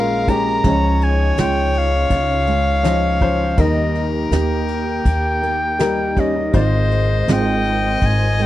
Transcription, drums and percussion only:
0.28 kick medium
0.28 ride medium
0.64 kick medium
0.64 ride medium
1.01 ride soft
1.37 snare medium
1.37 ride medium
1.74 ride soft
2.10 kick medium
2.10 ride medium
2.47 ride soft
2.84 snare medium
2.84 ride medium
3.21 kick medium
3.21 ride soft
3.57 kick medium
3.57 ride medium
3.95 ride soft
4.32 snare medium
4.32 ride medium
4.68 ride medium
5.05 kick medium
5.05 ride medium
5.43 ride medium
5.79 snare medium
5.79 ride medium
6.17 kick medium
6.17 ride medium
6.53 kick medium
6.53 ride medium
6.91 ride medium
7.28 snare medium
7.28 ride medium
7.64 ride soft
8.01 kick medium
8.01 ride medium
8.39 ride medium

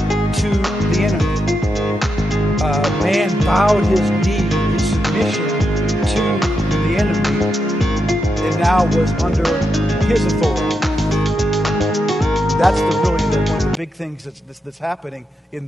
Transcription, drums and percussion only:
0.11 shaker soft
0.37 kick medium
0.37 shaker medium
0.52 kick loud
0.52 shaker soft
0.65 clap medium
0.65 shaker soft
0.81 shaker soft
0.93 shaker medium
1.08 shaker soft
1.20 kick loud
1.20 shaker soft
1.36 shaker soft
1.48 shaker medium
1.62 kick medium
1.62 shaker soft
1.76 shaker soft
2.02 kick loud
2.02 clap medium
2.02 shaker medium
2.18 shaker soft
2.31 shaker soft
2.57 kick medium
2.57 shaker medium
2.73 shaker soft
2.85 clap medium
2.85 shaker soft
3.01 shaker soft
3.13 shaker medium
3.29 shaker soft
3.40 kick loud
3.40 shaker soft
3.56 shaker soft
3.68 shaker medium
3.83 kick medium
3.83 shaker soft
3.96 shaker soft
4.23 kick loud
4.23 shaker medium
4.38 shaker soft
4.51 shaker soft
4.78 kick medium
4.78 shaker medium
4.93 kick loud
4.93 shaker soft
5.05 clap medium
5.05 shaker soft
5.21 shaker soft
5.34 shaker medium
5.49 shaker soft
5.60 kick loud
5.60 shaker soft
5.76 shaker soft
5.89 shaker medium
6.03 kick medium
6.03 shaker soft
6.16 shaker soft
6.43 kick medium
6.43 clap medium
6.43 shaker medium
6.59 shaker soft
6.71 shaker soft
6.98 kick medium
6.98 shaker medium
7.14 shaker soft
7.25 clap medium
7.25 shaker soft
7.41 shaker soft
7.54 shaker medium
7.69 shaker soft
7.80 kick loud
7.80 shaker soft
7.96 shaker soft
8.09 shaker medium
8.23 kick loud
8.23 shaker soft
8.37 shaker soft
8.52 shaker soft
8.63 kick loud
8.63 shaker medium
8.79 shaker soft
8.92 shaker soft
9.07 shaker soft
9.18 kick medium
9.18 shaker medium
9.33 kick medium
9.33 shaker soft
9.46 clap medium
9.46 shaker soft
9.62 shaker soft
9.74 shaker medium
9.89 shaker soft
10.01 kick loud
10.01 shaker soft
10.16 open hi-hat soft
10.16 shaker soft
10.29 shaker medium
10.43 kick loud
10.43 open hi-hat medium
10.43 shaker soft
10.57 shaker soft
10.71 open hi-hat soft
10.83 kick loud
10.83 clap medium
10.83 shaker medium
10.98 open hi-hat medium
10.98 shaker soft
11.11 shaker soft
11.26 open hi-hat soft
11.38 kick medium
11.38 shaker medium
11.53 open hi-hat medium
11.53 shaker soft
11.66 clap medium
11.66 shaker soft
11.81 open hi-hat soft
11.81 shaker soft
11.94 shaker medium
12.08 open hi-hat soft
12.08 shaker soft
12.21 kick loud
12.21 shaker soft
12.36 open hi-hat soft
12.36 shaker soft
12.49 shaker medium
12.63 kick loud
12.63 open hi-hat medium
12.63 shaker soft
12.77 shaker soft
12.91 open hi-hat soft
13.03 kick loud
13.03 shaker medium
13.19 open hi-hat medium
13.19 shaker soft
13.33 shaker soft
13.46 open hi-hat soft
13.58 kick medium
13.58 shaker medium

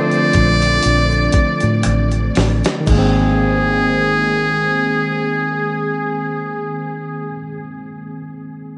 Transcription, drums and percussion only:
0.11 closed hi-hat soft
0.11 shaker soft
0.33 kick medium
0.33 closed hi-hat medium
0.33 shaker soft
0.61 closed hi-hat soft
0.61 shaker soft
0.83 closed hi-hat medium
0.83 shaker medium
1.10 shaker soft
1.32 kick medium
1.32 closed hi-hat medium
1.60 closed hi-hat soft
1.60 shaker soft
1.83 finger snap medium
1.83 closed hi-hat medium
1.83 shaker medium
2.11 closed hi-hat soft
2.11 shaker soft
2.35 snare medium
2.35 open hi-hat medium
2.64 snare medium
2.64 closed hi-hat soft
2.64 shaker soft
2.86 kick medium
2.86 crash medium
2.86 shaker medium

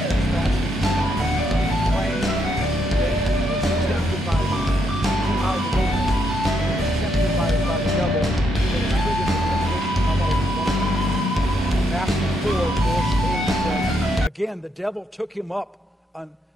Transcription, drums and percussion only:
0.11 kick loud
0.11 open hi-hat medium
0.46 kick medium
0.46 open hi-hat medium
0.81 snare loud
0.81 open hi-hat medium
1.17 open hi-hat medium
1.51 kick medium
1.51 open hi-hat medium
1.86 kick medium
1.86 open hi-hat medium
2.21 snare loud
2.21 open hi-hat medium
2.57 open hi-hat medium
2.91 kick loud
2.91 open hi-hat medium
3.26 kick medium
3.26 open hi-hat medium
3.62 snare loud
3.62 open hi-hat medium
3.97 open hi-hat medium
4.32 kick medium
4.32 open hi-hat medium
4.67 kick medium
4.67 open hi-hat medium
5.03 snare loud
5.03 open hi-hat medium
5.37 open hi-hat medium
5.73 kick loud
5.73 open hi-hat medium
6.08 kick medium
6.08 open hi-hat medium
6.44 snare loud
6.44 open hi-hat medium
6.78 open hi-hat medium
7.14 kick medium
7.14 open hi-hat medium
7.49 kick medium
7.49 open hi-hat medium
7.86 snare medium
8.03 mid tom medium
8.22 snare medium
8.38 kick medium
8.55 kick loud
8.55 open hi-hat medium
8.55 crash loud
8.91 kick medium
8.91 open hi-hat medium
9.26 snare loud
9.26 open hi-hat medium
9.61 open hi-hat medium
9.96 kick medium
9.96 open hi-hat medium
10.31 kick medium
10.31 open hi-hat medium
10.66 snare loud
10.66 open hi-hat medium
11.01 open hi-hat medium
11.36 kick loud
11.36 open hi-hat medium
11.71 kick medium
11.71 open hi-hat medium
12.07 snare loud
12.07 open hi-hat medium
12.42 open hi-hat medium
12.76 kick medium
12.76 open hi-hat loud
13.12 kick medium
13.12 open hi-hat medium
13.46 snare loud
13.46 open hi-hat medium
13.82 open hi-hat medium
14.17 kick loud
14.17 open hi-hat medium

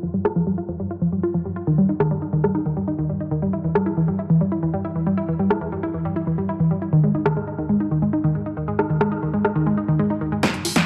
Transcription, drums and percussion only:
0.25 cross-stick medium
2.00 cross-stick medium
2.44 cross-stick medium
3.75 cross-stick medium
5.50 cross-stick medium
7.26 cross-stick medium
8.79 cross-stick medium
9.01 cross-stick medium
9.45 cross-stick medium
10.43 kick loud
10.43 snare soft
10.43 closed hi-hat medium
10.54 closed hi-hat soft
10.65 open hi-hat loud
10.76 snare soft
10.76 closed hi-hat medium

